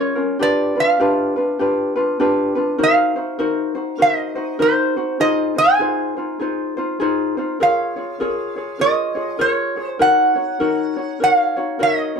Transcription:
Already playing: C#4 F4 G#4 A#4 C#5
0.15 C#4 F4 A#4
0.39 D4 F4 G4 B4 D5
0.76 D4 F4 B4
0.80 F5
0.99 D4 F4 G4 B4
1.36 D4 F4 B4
1.59 D4 F4 G4 B4
1.96 D4 F4 B4
2.20 D4 F4 G4 B4
2.55 D4 F4 B4
2.78 D#4 F#4 A#4 C5
2.83 F5
3.16 D#4 F#4 C5
3.39 D#4 F#4 A#4 C5
3.75 D#4 F#4 C5
3.98 D#4 F#4 A#4 C5 D#5
4.35 D#4 F#4 C5
4.59 D#4 F#4 A#4 C5
4.96 D#4 F#4 C5
5.20 D#4 F4 G#4 C5 D#5
5.56 D#4 F4 C5 G#5
5.79 D#4 F4 G#4 C5
6.17 D#4 F4 C5
6.40 D#4 F4 G#4 C5
6.77 D#4 F4 C5
7.00 D#4 F4 G#4 C5
7.37 D#4 F4 C5
7.60 F4 G#4 A#4 C#5 F5
7.96 F4 G#4 C#5
8.20 F4 G#4 A#4 C#5
8.56 F4 G#4 C#5
8.79 F4 G#4 A#4 C#5 D#5
9.15 F4 G#4 C#5
9.39 F4 G#4 A#4 C#5
9.76 F4 G#4 C#5
9.85 C5
9.99 D#4 F#4 A#4 C#5 F#5
10.36 D#4 F#4 C#5
10.60 D#4 F#4 A#4 C#5
10.97 D#4 F#4 C#5
11.20 D#4 F#4 A#4 C#5 F5
11.57 D#4 F#4 C#5
11.79 D#4 F#4 A#4 C#5 D#5
12.16 C#5

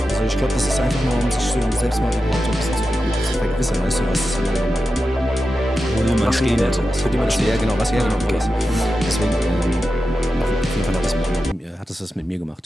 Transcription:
Already playing: G4
0.09 G1 B3 D4 D5, closed hi-hat
0.50 closed hi-hat
0.70 E5
0.91 snare, closed hi-hat
1.11 closed hi-hat
1.21 closed hi-hat
1.31 F#5, closed hi-hat
1.51 closed hi-hat
1.62 closed hi-hat
1.72 A1 C4 E4 A4, closed hi-hat
1.92 G5
2.12 closed hi-hat
2.33 A5, snare
2.53 snare, closed hi-hat, reverse cymbal
2.73 A5, closed hi-hat
2.83 closed hi-hat
2.93 closed hi-hat
3.14 closed hi-hat
3.24 closed hi-hat
3.34 E1 B3 E4 G4 B4, closed hi-hat
3.74 closed hi-hat
3.95 B4
4.15 snare, closed hi-hat
4.35 closed hi-hat
4.45 closed hi-hat
4.55 D5, closed hi-hat
4.76 closed hi-hat
4.86 closed hi-hat
4.96 C2 C4 E4, closed hi-hat
5.16 E5
5.37 closed hi-hat
5.57 D5
5.77 snare, closed hi-hat
5.97 C5, closed hi-hat
6.08 closed hi-hat
6.18 closed hi-hat
6.38 closed hi-hat
6.48 closed hi-hat
6.58 G1 B3 D4 D5, closed hi-hat
6.99 closed hi-hat
7.19 E5
7.39 snare, closed hi-hat
7.60 closed hi-hat
7.70 closed hi-hat
7.80 F#5, closed hi-hat
8.00 closed hi-hat
8.10 closed hi-hat
8.20 A1 C4 E4 A4, closed hi-hat
8.41 G5
8.61 closed hi-hat
8.81 F#5
9.01 snare, closed hi-hat
9.22 D5, closed hi-hat
9.32 closed hi-hat
9.42 closed hi-hat
9.62 closed hi-hat
9.72 closed hi-hat
9.82 E1 B3 E4 G4 B4, closed hi-hat
10.23 closed hi-hat
10.43 B4
10.64 snare, closed hi-hat
10.84 closed hi-hat
10.94 closed hi-hat
11.04 D5, closed hi-hat
11.24 closed hi-hat
11.35 closed hi-hat
11.45 C2 C4 E4, closed hi-hat

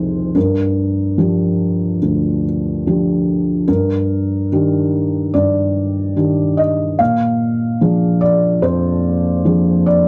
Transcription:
Already playing: C2 F3 D#4 G#4 A#4 C5
0.35 G2 A#4
1.18 F3 D4 G4
2.02 D2
2.87 F3 D4 G4
3.68 G2 A#4
4.52 D#3 D4 G4
5.34 G2 D5
6.16 D#3 D4 G4
6.57 D#5
6.99 A#2 F5
7.81 F3 D4 G#4
8.21 D5
8.62 F2 C5
9.45 F3 D4 G#4
9.86 D5

